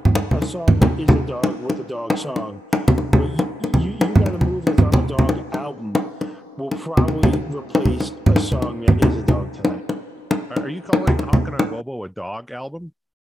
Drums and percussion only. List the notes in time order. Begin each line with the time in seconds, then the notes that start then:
0.05 low conga
0.15 high bongo
0.31 high conga
0.42 high bongo
0.68 low conga
0.82 high bongo, high conga
1.08 high bongo, high conga
1.43 high bongo
1.70 high bongo
2.10 high bongo
2.36 high bongo
2.73 high bongo
2.88 high conga
2.98 high bongo
3.13 high conga
3.39 high bongo
3.64 high bongo
3.74 high conga
4.01 high bongo
4.16 low conga
4.26 high bongo
4.41 high conga
4.67 high bongo
4.78 low conga
4.92 high bongo, high conga
5.19 high conga
5.29 high bongo
5.54 high bongo
5.95 high bongo
6.21 high bongo
6.71 high bongo
6.97 high conga
7.08 high bongo
7.23 high conga
7.33 high bongo
7.75 high bongo
7.85 high conga
8.00 high bongo
8.26 low conga
8.36 high bongo
8.52 high conga
8.62 high bongo
8.88 low conga
9.02 high bongo, high conga
9.28 high bongo, high conga
9.65 high bongo
9.89 high bongo
10.31 high bongo
10.56 high bongo
10.93 high bongo
11.07 high conga
11.19 high bongo
11.33 high conga
11.59 high bongo